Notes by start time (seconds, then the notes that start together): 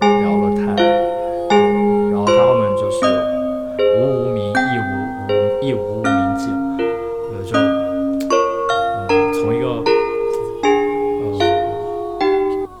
0.01 G#3 G#4 G#5
0.78 F4 C5 F5
1.50 G#3 G#4 G#5
2.27 F4 C5 C6
3.02 C4 D#5 D#6
3.79 G#4 C5
4.55 C4 G5 G6
5.29 G#4 C5
6.04 C#4 F5 F6
6.79 F4 A#4
7.54 C#4 D#5 D#6
8.30 F4 A#4 C#5 C#6
8.69 F5 F6
9.09 D4 A#4 A#5
9.86 F4 G#4 A#4 A#5
10.63 D4 G#4 G#5
11.40 F4 G#4 F5
12.21 D#4 G4 G5